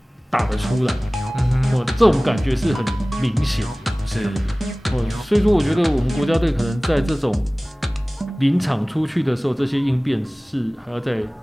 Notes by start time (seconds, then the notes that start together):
0.39 G#2, kick, closed hi-hat, ride
0.52 G#2, clap, closed hi-hat
0.64 B2, open hi-hat, ride, low conga
0.77 closed hi-hat
0.89 G#2, kick, snare, clap, closed hi-hat, ride
1.02 G#2, snare, closed hi-hat
1.14 G#2 G#5, finger snap, open hi-hat, ride
1.26 B2 G#5, closed hi-hat
1.38 kick, closed hi-hat, open hi-hat
1.51 G#2, closed hi-hat, ride
1.63 G#3, open hi-hat, ride
1.76 closed hi-hat
1.88 G#2, kick, snare, clap, closed hi-hat, ride
2.01 G#2, snare, closed hi-hat
2.13 B2, open hi-hat, ride
2.26 snare, closed hi-hat, low conga
2.38 G#2, kick, closed hi-hat, ride
2.50 G#2, closed hi-hat
2.62 G#2, open hi-hat, ride, low conga
2.75 B2 B5, closed hi-hat, ride
2.87 B5, kick, snare, clap, closed hi-hat, ride
3.00 G#2, closed hi-hat, low conga
3.12 G#3 C#6, open hi-hat, ride
3.25 closed hi-hat
3.37 G#2, kick, closed hi-hat, ride
3.50 G#2, closed hi-hat, ride
3.62 B2, open hi-hat, ride
3.75 snare, closed hi-hat
3.86 G#2, kick, clap, closed hi-hat, open hi-hat
3.99 G#2, closed hi-hat, ride
4.11 G#2, open hi-hat, ride
4.24 B2, closed hi-hat, ride, low conga
4.36 kick, closed hi-hat, ride
4.49 G#2, clap, closed hi-hat
4.61 G#3, open hi-hat, ride, low conga
4.74 closed hi-hat
4.86 G#2, kick, snare, clap, closed hi-hat, ride
4.98 G#2, snare, closed hi-hat
5.10 B2, open hi-hat, ride
5.23 closed hi-hat
5.35 G#2, kick, closed hi-hat, open hi-hat
5.48 G#2, closed hi-hat, ride
5.60 G#2, open hi-hat, ride
5.73 B2, closed hi-hat
5.85 kick, snare, clap, closed hi-hat, ride
5.97 G#2, snare, closed hi-hat
6.09 G#3, open hi-hat, ride
6.22 snare, closed hi-hat, low conga
6.34 kick, closed hi-hat
6.47 closed hi-hat
6.59 open hi-hat, low conga
6.72 closed hi-hat
6.84 kick, clap, closed hi-hat
6.97 closed hi-hat, low conga
7.09 finger snap, open hi-hat
7.22 closed hi-hat
7.33 kick, closed hi-hat
7.46 closed hi-hat
7.58 open hi-hat
7.71 closed hi-hat
7.83 kick, clap, closed hi-hat
7.96 finger snap, closed hi-hat
8.08 open hi-hat
8.21 closed hi-hat, low conga